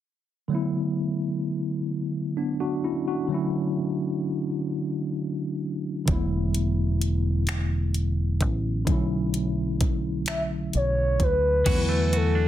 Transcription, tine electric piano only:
0.48 3.24 D3 medium
0.48 3.25 F#3 medium
0.48 3.26 A3 soft
0.53 2.34 B3 soft
0.53 2.35 E4 medium
2.37 2.59 B3 soft
2.37 2.59 D4 soft
2.60 2.82 D4 soft
2.60 2.82 F#4 medium
2.84 3.06 C#4 soft
2.84 3.06 E4 soft
3.08 3.51 D4 soft
3.08 3.51 F#4 soft
3.28 6.03 D3 medium
3.28 6.04 F#3 medium
3.28 6.05 A3 soft
3.32 6.06 C#4 medium
3.32 6.07 E4 medium
6.06 8.82 D3 medium
6.06 8.83 F#3 medium
6.06 8.84 A3 medium
6.11 8.85 B3 medium
6.11 8.85 E4 medium
8.85 11.61 D3 medium
8.85 11.62 F#3 medium
8.85 11.63 A3 soft
8.90 11.64 C#4 medium
8.90 11.65 E4 medium
11.64 12.48 D3 medium
11.64 12.48 F#3 soft
11.64 12.48 A3 medium
11.69 12.48 B3 soft
11.69 11.75 D4 soft
11.77 12.48 E4 medium

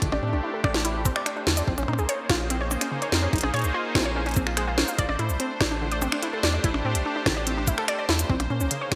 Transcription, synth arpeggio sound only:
0.02 0.08 D3 medium
0.12 0.18 D5 medium
0.23 0.29 C4 medium
0.33 0.39 D4 medium
0.43 0.47 E4 medium
0.54 0.60 A4 medium
0.64 0.73 D5 loud
0.85 0.94 E4 loud
1.05 1.11 C4 loud
1.16 1.22 D5 medium
1.26 1.30 D4 medium
1.36 1.42 D4 medium
1.47 1.53 D3 medium
1.57 1.63 D5 medium
1.68 1.73 C4 medium
1.78 1.84 C#4 medium
1.88 1.92 D#4 medium
1.99 2.04 G#4 medium
2.09 2.18 C#5 loud
2.30 2.38 F4 loud
2.50 2.56 C4 loud
2.61 2.67 C#5 medium
2.71 2.75 C#4 medium
2.81 2.87 C#4 medium
2.92 2.97 C#3 medium
3.02 3.08 C#5 medium
3.12 3.18 C4 medium
3.23 3.29 C#4 medium
3.33 3.37 D#4 medium
3.43 3.49 G#4 medium
3.54 3.63 C#5 loud
3.74 3.83 F4 loud
3.95 4.01 C4 loud
4.05 4.11 C#5 medium
4.16 4.19 C#4 medium
4.26 4.32 C#4 medium
4.37 4.42 C4 medium
4.47 4.53 F4 medium
4.57 4.66 G#3 loud
4.68 4.73 F4 medium
4.78 4.84 C#4 medium
4.88 4.97 F4 medium
4.99 5.07 D5 loud
5.09 5.15 D5 medium
5.19 5.28 E4 loud
5.40 5.46 C4 loud
5.61 5.64 D4 medium
5.71 5.77 D4 medium
5.81 5.87 D3 medium
5.92 5.98 D5 medium
6.02 6.08 C4 medium
6.12 6.18 D4 medium
6.23 6.26 E4 medium
6.33 6.39 A4 medium
6.43 6.52 D5 loud
6.54 6.60 D5 medium
6.64 6.73 E4 loud
6.85 6.91 C4 loud
7.06 7.09 D4 medium
7.16 7.22 D4 medium
7.26 7.32 D3 medium
7.37 7.42 D5 medium
7.47 7.53 C4 medium
7.57 7.63 D4 medium
7.68 7.71 E4 medium
7.78 7.84 A4 medium
7.88 7.97 D5 loud
7.99 8.04 D5 medium
8.09 8.18 E4 loud
8.30 8.35 C4 loud
8.50 8.54 C#4 medium
8.61 8.66 C#4 medium
8.71 8.77 C#3 medium
8.81 8.87 C#5 medium
8.92 8.96 C4 medium

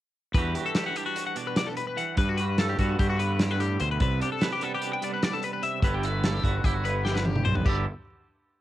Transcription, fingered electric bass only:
0.34 0.54 E2 medium
2.18 2.75 G2 medium
2.78 2.98 G2 medium
2.99 3.76 G2 medium
3.81 4.00 D2 medium
4.01 4.20 C2 medium
5.82 6.40 G1 medium
6.44 6.63 G1 medium
6.64 7.42 G1 medium
7.46 7.65 B1 medium
7.66 7.85 G1 medium

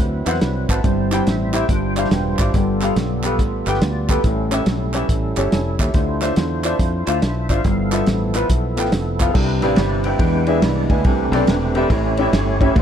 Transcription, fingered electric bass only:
0.00 0.22 D2 medium
0.26 0.39 E2 medium
0.42 0.65 C2 loud
0.69 0.81 G#1 medium
0.84 1.20 G1 medium
1.27 1.63 A1 medium
1.69 2.05 G1 medium
2.11 2.35 E1 loud
2.39 2.52 G#1 medium
2.54 2.90 G1 medium
2.96 3.39 B1 medium
3.39 3.62 A1 medium
3.67 3.79 G1 medium
3.81 4.18 D2 medium
4.24 4.60 A1 loud
4.66 5.03 B1 medium
5.09 5.33 A1 medium
5.37 5.50 G1 medium
5.52 5.76 F1 medium
5.79 5.92 D#2 medium
5.94 6.30 D2 medium
6.37 6.73 E2 medium
6.79 7.03 F2 medium
7.07 7.20 D2 medium
7.23 7.51 B1 medium
7.49 7.62 G#1 medium
7.65 8.01 G1 loud
8.07 8.44 A1 medium
8.49 8.78 B1 medium
8.78 8.90 A1 medium
8.93 9.29 F1 medium
9.35 9.62 C2 loud
9.62 9.75 A1 loud
9.77 10.14 G1 medium
10.19 10.64 E2 loud
10.62 10.86 C2 loud
10.90 11.03 D2 medium
11.05 11.29 C2 medium
11.32 11.45 B1 loud
11.47 11.84 E1 medium
11.90 12.27 A1 loud
12.33 12.69 G1 loud
12.75 12.81 D2 loud

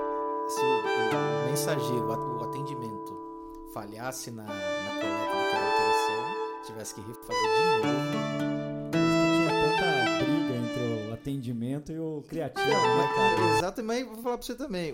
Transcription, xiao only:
0.56 0.86 A4 medium
0.84 1.14 G4 medium
1.13 1.69 D4 medium
4.48 4.87 D4 medium
4.89 5.04 D4 medium
5.03 5.32 E4 medium
5.30 5.59 G4 medium
5.57 6.43 A4 medium
7.29 7.42 B4 medium
7.41 7.85 A4 loud
7.83 8.66 D4 medium
8.92 9.48 E4 medium
9.47 9.74 A4 medium
9.74 9.80 A4 medium
9.79 10.03 G4 medium
10.02 10.17 E4 medium
10.16 10.57 D4 medium
10.58 10.99 D4 medium
12.56 12.70 G4 medium
12.69 12.84 B4 medium
12.82 13.08 A4 medium
13.09 13.29 A4 medium
13.30 13.39 B4 medium
13.37 13.60 A4 medium

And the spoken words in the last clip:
se o, o, o mensageiro, o atendimento falhasse na, na coleta do que era alteração, tivesse que refazer de novo e por isso que é. tinha tanta briga entre o atendimento e o criativo, então, né, mas, cara? E, exatamente, mas vou falar para você também.